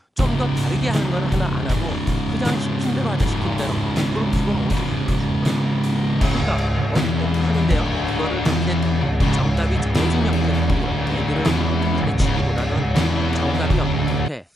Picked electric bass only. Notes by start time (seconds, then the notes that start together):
6.21 C#1
6.40 C#1
6.78 C#1
6.97 E1
7.71 D1
8.47 E1
9.02 C#1
9.20 C#1
9.40 C#1
9.78 C#1
9.96 E1
10.70 D1
11.46 E1
12.01 C#1
12.20 C#1
12.39 C#1
12.77 C#1
12.95 E1
13.70 D1